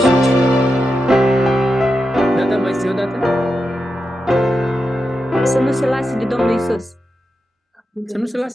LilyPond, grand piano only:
<<
  \new Staff \with { instrumentName = "Grand piano" } { \time 6/8 \key f \major \tempo 4. = 57 << { r2 g''8 e''8 | r2. | r2. | r2. | } \\ { <c' f' a''>4 r8 <c' g' e''>4 r8 | <b d' f' g' d''>4 r8 <f' bes' d''>4 r8 | <f' g' a' c''>4 r8 <e' g' b' c''>4 r8 | <f' a' c''>8 r2 r8 | } >> }
  \new Staff \with { instrumentName = "Grand piano" } { \clef bass \time 6/8 \key f \major <c, c>4. <c, c>4. | <b,, b,>4. <f,, f,>4. | <c, c>4. <c, c>4. | f,8 r2 r8 | }
>>